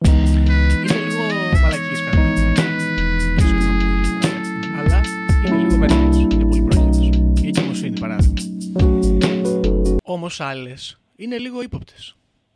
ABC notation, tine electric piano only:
X:1
M:4/4
L:1/16
Q:"Swing 16ths" 1/4=72
K:C#m
V:1 name="Tine electric piano"
z16 | z16 | z12 [Gc] [FB] [DA] [CF] |]
V:2 name="Tine electric piano"
[E,G,B,D]6 z4 [D,E,G,B,D]4- [D,E,G,B,D] z | [F,A,CE]6 z4 [F,A,CE]2 [=G,_B,=DE]4 | [F,A,CD]6 z4 [F,A,CF]4- [F,A,CF] z |]